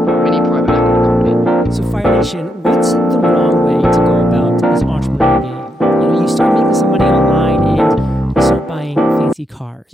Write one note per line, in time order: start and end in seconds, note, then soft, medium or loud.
0.07 0.63 F3 medium
0.07 0.63 A#3 medium
0.07 0.63 C4 medium
0.07 0.63 D4 medium
0.07 0.63 A4 medium
0.67 1.21 A#1 loud
0.67 1.42 F3 medium
0.67 1.42 A#3 medium
0.67 1.42 C4 medium
0.67 1.42 D4 medium
0.67 1.42 A4 medium
1.26 1.44 A#2 medium
1.46 1.60 F3 medium
1.46 1.60 A#3 medium
1.46 1.60 C4 medium
1.46 1.60 D4 medium
1.46 1.61 A#4 medium
1.65 1.99 A#1 loud
2.04 2.22 A#1 medium
2.04 2.20 F3 medium
2.04 2.20 A#3 medium
2.04 2.20 C4 medium
2.04 2.20 D4 medium
2.04 2.20 A4 loud
2.64 3.19 F3 medium
2.64 3.19 A#3 medium
2.64 3.19 C4 medium
2.64 3.19 D4 medium
2.64 3.19 A4 medium
3.23 3.78 F3 medium
3.23 3.79 A#3 medium
3.23 3.79 C4 medium
3.23 3.79 D4 medium
3.23 3.79 A4 medium
3.83 4.37 A#1 loud
3.83 4.57 F3 medium
3.83 4.58 A#3 medium
3.83 4.58 C4 medium
3.83 4.58 D4 medium
3.83 4.58 A4 medium
4.42 4.59 A#2 medium
4.62 4.76 F3 medium
4.62 4.76 A#3 medium
4.62 4.76 C4 medium
4.62 4.77 D4 medium
4.62 4.77 A#4 medium
4.81 5.15 C2 loud
5.20 5.38 C2 medium
5.20 5.36 E3 loud
5.20 5.36 A#3 medium
5.20 5.36 C4 medium
5.20 5.36 D4 medium
5.20 5.36 G4 loud
5.80 6.35 E3 medium
5.80 6.35 A#3 medium
5.80 6.35 C4 medium
5.80 6.35 D4 medium
5.80 6.35 G4 medium
6.39 6.94 E3 medium
6.39 6.94 A#3 medium
6.39 6.95 C4 medium
6.39 6.95 D4 medium
6.39 6.95 G4 medium
6.99 7.53 C2 loud
6.99 7.73 E3 medium
6.99 7.73 A#3 medium
6.99 7.74 C4 medium
6.99 7.74 D4 medium
6.99 7.74 G4 medium
7.58 7.75 G1 medium
7.78 7.92 E3 medium
7.78 7.92 A#3 medium
7.78 7.92 C4 medium
7.78 7.92 D4 medium
7.78 7.93 A4 medium
7.97 8.31 C2 loud
8.36 8.54 C2 medium
8.36 8.51 E3 loud
8.36 8.52 A#3 medium
8.36 8.52 C4 medium
8.36 8.52 D4 loud
8.36 8.52 G4 loud
8.96 9.33 E3 medium
8.96 9.33 A#3 medium
8.96 9.33 C4 medium
8.96 9.33 D4 medium
8.96 9.33 G4 medium